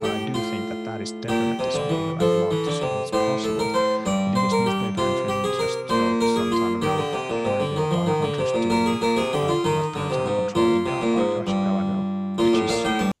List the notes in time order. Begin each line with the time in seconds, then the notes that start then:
Already playing: A2
0.04 G4
0.34 F4
1.28 A#2 G4
1.59 C3
1.74 D3
1.89 E3
2.20 F3 A4
2.51 E3
2.67 D3
2.82 C3
3.13 A2 C5
3.44 A4
3.59 A#4
3.74 C5
4.06 G2 D5
4.35 C5
4.52 A#4
4.66 G4
4.97 C3 F4
5.28 G4
5.44 G#4
5.59 A#4
5.89 A#2 C5
6.21 A#4
6.36 G#4
6.52 F4
6.82 D#3 G4
6.98 D3
7.13 C3
7.30 A#2
7.45 C3
7.60 D3
7.76 D#3
7.91 F3
8.06 D#3
8.22 D3
8.39 C3
8.54 A#2
8.70 A#2 A#4
8.86 G#4
9.01 A#2 A#4
9.16 C3 G#4
9.33 D3 G4
9.48 F4
9.64 D#3 D#4
9.95 D3
10.10 C3
10.26 G#2
10.55 A#2 F4
10.86 C3
11.01 A#2
11.17 G#2
11.47 G2
12.38 A#2 F4
12.53 A2
12.69 A#2 F5
12.85 A2 G5
12.99 G2 A5